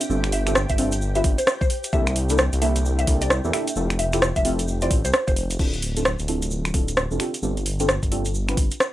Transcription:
Already playing: G4 E5 G5
0.01 closed hi-hat, shaker
0.09 G1 C4 D4 F4 G4 A4, shaker
0.24 finger snap, closed hi-hat, shaker
0.32 E5, open hi-hat
0.47 C4 D4 F4 G4 A4, finger snap, closed hi-hat, shaker
0.55 cross-stick, shaker
0.69 G1 E5, kick, closed hi-hat, shaker
0.78 C4 D4 F4 G4 A4, open hi-hat
0.92 closed hi-hat, shaker
1.01 shaker
1.15 C4 D4 F4 G4 B4 E5, closed hi-hat, shaker
1.24 G1, kick, open hi-hat
1.38 C5, closed hi-hat, shaker
1.47 cross-stick, shaker
1.61 C5, kick, shaker
1.70 open hi-hat
1.84 closed hi-hat, shaker
1.93 C2 A#3 D4 E4 G4 A4 E5, kick, shaker
2.07 finger snap, closed hi-hat, shaker
2.16 open hi-hat
2.29 A#3 D4 E4 G4 A4, closed hi-hat, shaker
2.38 cross-stick, shaker
2.53 C2, closed hi-hat, shaker
2.62 A#3 D4 E4 G4 A4 E5, open hi-hat
2.76 closed hi-hat, shaker
2.85 shaker
2.99 E5, closed hi-hat, shaker
3.07 C2 A#3 D4 E4 G4 A4, kick, open hi-hat
3.21 D5, closed hi-hat, shaker
3.30 cross-stick, shaker
3.44 E2 A#3 D4 E4 G4 A4, shaker
3.53 A#3 D4 E4 G4 A4 E5, finger snap, open hi-hat
3.67 closed hi-hat, shaker
3.76 F1 C4 E4 F4 G4 A4, shaker
3.90 finger snap, closed hi-hat, shaker
3.99 E5, open hi-hat
4.13 C4 E4 F4 G4 A4, finger snap, closed hi-hat, shaker
4.22 cross-stick, shaker
4.36 F1 E5, kick, closed hi-hat, shaker
4.45 C4 E4 F4 G4 A4, open hi-hat
4.59 closed hi-hat, shaker
4.68 shaker
4.81 C4 E4 F4 G4 C5 D5, closed hi-hat, shaker
4.91 A1, kick, open hi-hat
5.05 C2 C5, closed hi-hat, shaker
5.13 cross-stick, shaker
5.27 F1 C5, kick, closed hi-hat, shaker
5.36 open hi-hat
5.50 closed hi-hat, shaker
5.59 D1 C4 D4 E4 F4 A4, kick, crash, shaker
5.74 closed hi-hat, shaker
5.82 open hi-hat
5.97 C4 D4 E4 F4 A4, closed hi-hat, shaker
6.05 cross-stick, shaker
6.19 D1, closed hi-hat, shaker
6.28 C4 D4 E4 F4 A4, open hi-hat
6.42 closed hi-hat, shaker
6.51 shaker
6.65 finger snap, closed hi-hat, shaker
6.74 D1 C4 D4 E4 F4 A4, kick, open hi-hat
6.88 closed hi-hat, shaker
6.97 cross-stick, shaker
7.11 F1 C4 D4 E4 F4 A4, shaker
7.20 C4 D4 F4 G4 A4, finger snap, open hi-hat
7.34 closed hi-hat, shaker
7.42 G1 C4 D4 F4 G4 A4, shaker
7.57 closed hi-hat, shaker
7.66 open hi-hat
7.80 C4 D4 F4 G4 A4, closed hi-hat, shaker
7.89 cross-stick, shaker
8.03 G1, kick, closed hi-hat, shaker
8.11 C4 D4 F4 G4 A4, open hi-hat
8.25 closed hi-hat, shaker
8.34 shaker
8.48 C4 D4 F4 G4 B4, finger snap, closed hi-hat, shaker
8.57 G1, kick, open hi-hat
8.71 closed hi-hat, shaker
8.80 cross-stick, shaker

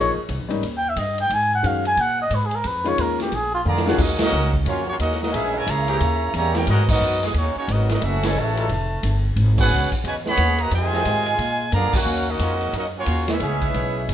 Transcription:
Already playing: A#1 F3 A#3 D#4 G#4
0.00 C#5
0.17 muted upright bass stroke
0.29 C2, kick, hi-hat pedal, ride
0.40 A#1
0.49 G#1 G3 A#3 C#4 D#4, ride
0.63 D#2, kick, ride
0.77 G5
0.89 E5
0.96 G2 D#5, kick, hi-hat pedal, ride
1.18 G5, ride
1.30 G#2, kick, ride
1.34 G#5
1.55 F#5
1.63 F#2 D#3 G#3 C#4 F#4 F5, kick, hi-hat pedal, ride
1.85 G#5, ride
1.97 A#2 F#5, kick, ride
2.22 D#5
2.30 G#2, kick, hi-hat pedal, ride
2.35 B4
2.46 G#4
2.51 ride
2.55 A#4
2.64 F2 B4, kick, ride
2.84 D#3 G#3 C#4 F4 C#5, ride
2.98 D#2 A#4, kick, hi-hat pedal, ride
3.20 G4, snare, ride
3.32 A#1 G#4, kick, ride
3.54 F4
3.64 F2 D3 F3 A#3 G#4 D5 F5 A#5, hi-hat pedal, mid tom
3.77 snare
3.85 D#3 G#3 C#4 D4 F4 F#4 G#4 A#4 F#5, snare
3.98 D#2 F#3 A#3 C#4 D#4 A#4 D#5, kick, crash
4.02 F#4
4.19 F#3 A#3 D#4, snare, ride
4.23 C#4 F#4 A#4 D#5
4.32 C#2, hi-hat pedal
4.54 kick
4.65 F2 D#3 F#3 A#3 C#4 F4 F#4 C#5, kick, ride
4.86 F#3 A#3 C#4 F4 F#4 C#5
4.99 D#2 F#3 A#3 C#4 D#4 F#4 A#4 D#5, kick, hi-hat pedal, ride
5.11 snare
5.21 F#3 A#3 C#4 D#4 F#4 A#4 D#5, snare
5.32 A#1 E3 G#3 A#3 C#4 E4 G#4 A#4 E5, kick, ride
5.53 C#3 E3 G#3 E4 A#4 C#5 G#5
5.66 C#2 C#3 A#3 E4 G#4 C#5 E5 A#5, kick, hi-hat pedal, ride
5.87 E3 C#4 D#4 G4, ride
6.00 D#2, kick, ride
6.34 E2 C#3 G3 A#3 G4 C#5 E5 A#5, kick, hi-hat pedal, ride
6.55 A#3 C#4 E4 G4 A#4 C#5 G5, snare, ride
6.67 G#2 F#3 G#3 B3 D#4 F#4 A#4 D#5, kick, ride
6.71 B3
6.89 F#3 B3 D#4 F#4 A#4 D#5, kick, crash
7.00 F#2, hi-hat pedal
7.22 G#3 B3 F#4 G#4, snare, ride
7.34 D#2 A#3 C#4 C#5, kick, ride
7.38 D#4 F#4
7.55 A#3 C#4 D#4 F#4 C#5, muted upright bass stroke
7.68 G#1 F#3 B3 D#4 D#5, kick, hi-hat pedal, ride
7.72 F#4 A#4
7.89 F#3 B3 D#4 F#4 A#4 D#5, snare, ride
8.02 F#1 A3 C#4 E4 F#4 A4 E5, kick, ride
8.23 F#3 G#3 C#4 E4 A4 C#5 G#5, snare, ride
8.36 A1 C#3 E3 A3 F#4 C#5 E5 A5, kick, hi-hat pedal
8.57 G3 D#4 F4 A4, ride
8.69 F1, kick, ride
9.03 G1, kick, hi-hat pedal, ride
9.36 G#1, kick, ride
9.58 B3 C#4 F#4 G#4 B4 F#5, kick, crash
9.70 C#2, hi-hat pedal
9.91 muted upright bass stroke, kick, ride
10.04 E2 B2 C#3 G#3 F#4 B4 C#5 G#5, kick, ride
10.24 C#3 G#3 B3 C#5, snare
10.28 G#4 F#5 B5
10.37 D#2, kick, hi-hat pedal, ride
10.58 A#3 F#4 B4 D#5 A#5, ride
10.71 F2 C3 D#3 G#3 F4 C5 D#5 G#5, kick, ride
10.92 F3 C4 D#4 G#4, snare
11.05 G#2, kick, hi-hat pedal, ride
11.26 ride
11.39 A#2, kick, ride
11.72 F#2 D3 F3 A#3 G#4 D5 F5 A#5, kick, hi-hat pedal, ride
11.93 D#3 F#3 A#3 C#4 F#4 A#4 F5 F#5, muted upright bass stroke, kick, crash
12.05 D#2
12.28 A#3 C#4 D#4 F#4 A#4 D#5
12.39 F2 D#3 F#3 C#4 F4, kick, hi-hat pedal, ride
12.61 ride
12.73 F#2 F#3 A#3 D#4, kick, ride
12.78 C#4 F#4 A#4 D#5
12.97 F#3 A#3 C#4 F4 F#4 C#5
13.06 D#2, kick, hi-hat pedal, ride
13.28 G#3 B3 C#4 E4 G#4 B4 E5, snare, ride
13.39 C#2 E3 B3 C#4 G#4, kick, ride
13.61 kick, ride
13.74 B1, kick, hi-hat pedal, ride
14.08 F#1, kick, ride

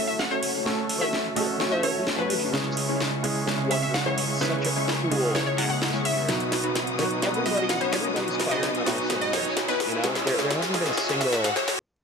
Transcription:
Already playing: F#1 A3 C#4 F#4 A4 F#5 C#6, riser
0.07 E5
0.19 F#5, snare
0.31 F#1 A3 C#4 F#4 A4 C#5
0.43 open hi-hat
0.65 F#1 A3 C#4 F#4 A4 C#5 E5, snare
0.89 open hi-hat
1.01 F#1 A3 C#4 F#4 A4 C#5 E5
1.13 snare
1.35 F#1 A3 C#4 F#4 A4 D#5, open hi-hat
1.60 F#1 A3 C#4 F#4 A4 C#5, snare
1.72 E5
1.83 F#1 A3 C#4 F#4 A4 C#5, open hi-hat
2.07 snare
2.19 F#2 A3 C#4 F#4 A4 B4 C#5
2.30 open hi-hat
2.52 C#2 C#3 G#3 C#4 E4 G#4 C#5 E5 C#6, snare
2.77 open hi-hat
2.89 C#2 G#3 C#4 E4 G#4 C#5
3.00 snare
3.23 C#2 C#3 G#3 C#4 E4 G#4 D#5, open hi-hat
3.47 C#2 G#3 C#4 E4 G#4 C#5, snare
3.71 C#2 G#3 C#4 E4 G#4 C#5 E5, open hi-hat
3.83 E5
3.94 F#5, snare
4.06 C#2 G#3 C#4 E4 G#4 C#5
4.18 open hi-hat
4.40 C#2 C#3 G#3 C#4 E4 G#4 B4 C#5, snare
4.65 open hi-hat
4.76 C#2 G#3 C#4 E4 G#4 C#5
4.88 snare
5.10 C#2 C#3 G#3 C#4 E4 G#4 D#5, open hi-hat
5.35 C#2 G#3 C#4 E4 G#4 C#5, snare
5.46 C#5
5.58 C#2 G#3 C#4 E4 G#4 C#5 F#5, open hi-hat
5.70 F#5
5.82 snare
5.93 C#2 G#3 C#4 E4 G#4 C#5
6.05 E5, open hi-hat
6.28 B1 B2 F#3 B3 D#4 F#4 B4 F#5 D#6, snare, closed hi-hat
6.40 closed hi-hat
6.52 snare, open hi-hat
6.64 B1 F#3 B3 D#4 F#4 B4, closed hi-hat
6.75 snare, closed hi-hat
6.87 closed hi-hat
6.98 B1 B2 F#3 B3 D#4 F#4 C#5, snare, open hi-hat
7.11 closed hi-hat
7.22 B1 F#3 B3 D#4 F#4 B4, snare, closed hi-hat
7.34 closed hi-hat
7.46 B1 F#3 B3 D#4 F#4 B4 D#5, snare, open hi-hat
7.57 D#5, closed hi-hat
7.69 F#5, snare, closed hi-hat
7.81 B1 F#3 B3 D#4 F#4 B4 C#5, closed hi-hat
7.93 snare, open hi-hat
8.04 closed hi-hat
8.15 B1 B2 F#3 B3 D#4 F#4 B4 G#5, snare, closed hi-hat
8.28 closed hi-hat
8.40 snare, open hi-hat
8.51 B1 F#3 B3 D#4 F#4 B4 D#5, closed hi-hat
8.63 snare, closed hi-hat
8.75 closed hi-hat
8.85 B1 B2 F#3 B3 D#4 F#4 C#5, snare, open hi-hat
8.98 closed hi-hat
9.10 B1 F#3 B3 D#4 F#4 B4, snare, closed hi-hat
9.21 D#5, closed hi-hat
9.33 B1 F#3 B3 D#4 F#4 B4 C#5, snare, open hi-hat
9.45 closed hi-hat
9.57 snare, closed hi-hat
9.68 B1 F#3 B3 D#4 F#4 B4, closed hi-hat
9.80 snare, open hi-hat
9.92 closed hi-hat
10.03 C#2 C#3 G#3 C#4 E4 G#4 C#5 E6, snare, closed hi-hat
10.15 snare, closed hi-hat
10.27 snare, open hi-hat
10.39 C#2 G#3 C#4 E4 G#4 C#5, snare, closed hi-hat
10.51 snare, closed hi-hat
10.62 snare, closed hi-hat
10.73 C#2 C#3 G#3 C#4 E4 G#4 D#5, snare, open hi-hat
10.86 snare, closed hi-hat
10.97 C#2 G#3 C#4 E4 G#4 C#5, snare, closed hi-hat
11.09 snare, closed hi-hat
11.21 C#2 G#3 C#4 E4 G#4 C#5 E5, snare, open hi-hat
11.32 E5, snare
11.44 F#5, snare, closed hi-hat
11.56 C#2 G#3 C#4 E4 G#4 C#5, snare, closed hi-hat
11.68 snare, open hi-hat

